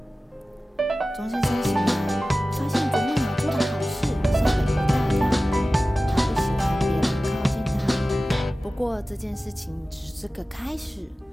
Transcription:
0.79 D5
0.90 E5
1.00 F#5
1.34 G5
1.43 G1 G2 D3 G3 B3 D4 G4, kick, closed hi-hat
1.64 G2 G3 B3 D4 G4, kick, closed hi-hat
1.76 A5, snare
1.86 G3 B3 D4 G4, snare, closed hi-hat
2.07 B3 D4 G4 G5, closed hi-hat
2.12 G3
2.22 C6
2.30 G1 B5, kick, closed hi-hat
2.52 closed hi-hat
2.73 G3 B3 D4 G4 G5, snare, closed hi-hat
2.94 G3 B3 D4 G4 F#5, closed hi-hat
3.07 snare
3.15 G1 G2 D3 G3 B3 D4 G4, kick, closed hi-hat
3.37 G1 G3 B3 D4 G4, kick, closed hi-hat
3.48 E5, snare
3.58 G3 B3 D5, snare, closed hi-hat
3.62 D4 G4
3.80 G3 B3 D4 G4, closed hi-hat
4.03 G1, kick, closed hi-hat
4.24 G1 D5, kick, closed hi-hat
4.34 E5
4.45 G3 B3 D4 G4 F#5, snare, closed hi-hat
4.66 G3 B3 D4 G4, closed hi-hat
4.77 G5
4.88 G1 G2 E3 G3 B3 E4 G4, kick, closed hi-hat
5.10 G2 G3 B3 E4 G4, kick, closed hi-hat
5.21 A5
5.31 G3 B3 E4 G4, snare, closed hi-hat
5.52 G3 B3 E4 G4 B5, closed hi-hat
5.74 G1 A5, kick, closed hi-hat
5.96 G5, closed hi-hat
6.07 snare
6.15 G3 B3 E4 G4 B5, snare, closed hi-hat
6.36 C2 C4 E4 G4 A5, kick, closed hi-hat
6.58 C3 G3 C4 E4 G4 G5, closed hi-hat
6.80 C2 C4 E4 G4, kick, closed hi-hat
7.02 G3 C4 E4 G4, snare, closed hi-hat
7.23 C4 E4 G4, closed hi-hat
7.45 C2, kick, closed hi-hat
7.66 C2, kick, closed hi-hat
7.78 snare
7.87 G3 C4 E4 G4, snare, closed hi-hat
8.09 C4 E4 G4, closed hi-hat
8.30 G1 G2 D3 G3 B3 D4 G4, kick, crash

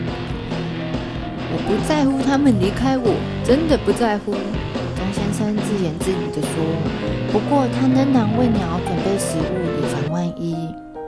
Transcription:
Already playing: E3
0.07 E2 B2, kick, snare, crash
0.12 E3
0.28 E3, kick
0.33 B2
0.49 E2 B2 E3, snare, crash
0.71 E3
0.76 B2
0.94 kick, snare, crash
1.15 kick
1.36 E2 B2, snare
1.40 E3
1.56 E3, snare
1.60 B2
1.68 snare
1.78 E2 B2 E3, kick, snare, open hi-hat
2.00 muted distorted electric guitar stroke
2.19 G2 D3 G3, snare, open hi-hat
2.42 E2 B2
2.62 E2 B2 E3, kick, snare, open hi-hat
2.83 muted distorted electric guitar stroke
3.05 G2 D3 G3, snare, open hi-hat
3.47 E2 B2 E3, kick, snare, open hi-hat
3.68 D3 A3 D4, kick
3.90 snare, open hi-hat
4.32 snare, open hi-hat
4.54 G2 D3 G3, kick
4.75 E2 B2, snare, open hi-hat
4.96 B2 F#3 B3, kick
5.16 E2 B2 E3, kick, snare, open hi-hat
5.37 muted distorted electric guitar stroke
5.56 G2 D3 G3, snare, open hi-hat
5.79 E2 B2
6.00 E2 B2 E3, kick, snare, open hi-hat
6.23 muted distorted electric guitar stroke
6.43 G2 D3 G3, snare, open hi-hat
6.85 D3 A3 D4, kick, snare, open hi-hat
7.07 B2 F#3 B3, kick
7.29 snare, open hi-hat
7.71 snare
7.92 high tom
8.02 high tom
8.13 E2 B2 E3, mid tom
8.34 floor tom
8.44 floor tom
8.55 E2, kick, snare, open hi-hat
8.59 B2 E3
8.77 E3
8.82 B2
8.87 G5
8.97 E2 B2 E3, snare, open hi-hat
9.02 E5
9.16 E3 D5
9.23 B2
9.29 E5
9.40 D5, kick, snare, open hi-hat
9.56 B4
9.68 A4
9.81 E2 B2 B4, snare, open hi-hat
9.85 E3
9.98 A4
10.04 E3

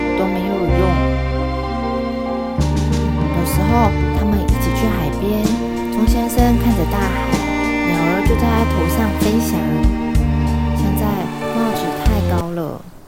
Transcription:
Already playing: A#1 A#3 D4 F4 A#4 F5 A#5
0.05 A#3
0.38 F4
0.68 C2 C4 G4 C5 C6
1.00 G4
1.31 C4
1.63 A#3 G4
1.95 C4
2.26 G4
2.58 D2 A#3 D4 G4 A#4 D5 A#5, snare
2.75 snare
2.90 A#4, snare
3.06 high tom
3.21 C4 D4, high tom
3.37 mid tom
3.53 D2 D4 F#4 A4 A5, mid tom
3.69 mid tom
3.85 A4, mid tom
4.01 floor tom
4.17 D4, floor tom
4.32 floor tom
4.48 A#1 A#3 C4 F4 A#4 D5 A#5, kick, closed hi-hat
4.81 F4, closed hi-hat
5.12 A#3, closed hi-hat
5.44 A#3 F4, snare, closed hi-hat
5.75 A#3, closed hi-hat
6.07 F4, kick, closed hi-hat
6.38 A#1 A#3 G4, kick, closed hi-hat
6.69 G4, closed hi-hat
7.01 A#3 C4, closed hi-hat
7.32 D4 G4, snare, closed hi-hat
7.63 A#3, closed hi-hat
7.94 G4, closed hi-hat
8.25 D#2 D#3 C4 D#5, kick, closed hi-hat
8.57 D#3, closed hi-hat
8.89 D#3, closed hi-hat
9.20 D#3 A#3, snare, closed hi-hat
9.52 D#3, closed hi-hat
9.83 D#3, kick, closed hi-hat
10.15 D2 D3 D5 A#5, kick, closed hi-hat
10.47 D3, closed hi-hat
10.79 D3, closed hi-hat
11.10 D3 F#4 A4 D5 A5
11.41 A4 D5
11.74 D3 F#5
12.05 F2 F3 A3 C4 F4 A4 C5 A5, kick, crash
12.36 F3 A4

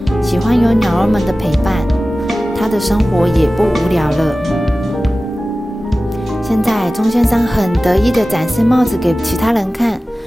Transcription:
0.06 A1 C3 G3 A3 B3 C4 G4, kick, closed hi-hat
0.11 E4
0.41 A4, closed hi-hat
0.67 B4
0.82 cross-stick, closed hi-hat
1.18 A4, cross-stick, closed hi-hat
1.52 F#1 F#3 G#3 E4 A#4, kick, closed hi-hat
1.56 A#3 C#4 E4
1.89 C#2 G#3 A#3 C#4, kick, closed hi-hat
1.95 F#4
2.28 cross-stick, closed hi-hat
2.63 closed hi-hat
2.87 F#1
2.98 B1 A3 B3 D4 A4, kick, closed hi-hat
3.04 F4
3.34 kick, closed hi-hat
3.75 cross-stick, closed hi-hat
4.11 D5, cross-stick, closed hi-hat
4.45 A#1 G#3 A#3 C4, closed hi-hat
4.49 D4 G4
4.68 kick
4.83 C2 G#3 C4, closed hi-hat
4.88 D4 G#4
5.05 kick
5.92 A1 G3 A3 B3 C4 E4 G4, kick, closed hi-hat
5.96 C4 G4 B4
6.26 closed hi-hat
6.68 cross-stick, closed hi-hat
7.03 A4, closed hi-hat
7.24 C2, kick
7.37 closed hi-hat
7.74 C4 E4 G4 C5, kick, closed hi-hat
7.79 A4
7.96 A1, kick, closed hi-hat
8.13 cross-stick, closed hi-hat
8.48 A1, closed hi-hat
8.52 B4
8.82 D3 F3 C4 E4 F4, closed hi-hat
8.86 D2 A4
9.19 closed hi-hat
9.44 closed hi-hat

